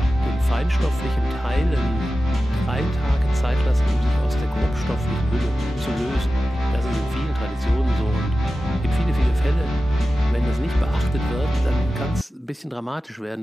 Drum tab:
CC |----------------|----------------|x---------------|----------------|
SD |----o-------o---|----o-------oooo|----o-------o---|----o-------o---|
T2 |---------oo--o--|---------oo-----|---------oo--o--|---------oo--o-o|
FT |o-oo-o--o--oo-o-|oooo-o--o--o----|o-oo-o--o--oo-o-|oooo-o--o--oo-o-|
BD |o-------o-------|o-------o-------|o-------o-------|o-------o-------|